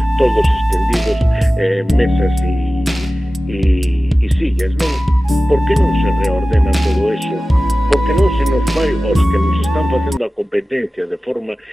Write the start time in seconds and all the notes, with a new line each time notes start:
Already playing: A1 E3 G#3 B3 C#4
0.00 A5
0.44 A1, kick, closed hi-hat
0.73 closed hi-hat
0.93 E5, snare, closed hi-hat
1.21 A2, kick
1.41 kick, open hi-hat
1.89 B1 D3 F#3 A3 F#5, kick, closed hi-hat
1.93 C#4
2.37 closed hi-hat
2.86 snare, closed hi-hat
3.35 closed hi-hat
3.63 B1, kick
3.83 closed hi-hat
4.11 B1, kick
4.31 kick, closed hi-hat
4.59 closed hi-hat
4.79 B5, snare, closed hi-hat
5.08 B1, kick
5.24 G#5
5.28 D3 F#3 A3 D4 A5, open hi-hat
5.76 A1 E3 G#3 B3 E4 B4 C#5, kick, closed hi-hat
5.80 C#4
6.24 G#5, closed hi-hat
6.53 C#2, kick
6.73 snare, closed hi-hat
7.22 closed hi-hat
7.50 A1 B5, kick
7.70 closed hi-hat
8.18 A1, kick, closed hi-hat
8.46 closed hi-hat
8.67 G#1, snare, closed hi-hat
9.14 D2 D3 E3 F#3 A3 C#4 F#4 E5 C#6, kick, open hi-hat
9.19 C#4
9.64 A5, closed hi-hat
10.11 B5, closed hi-hat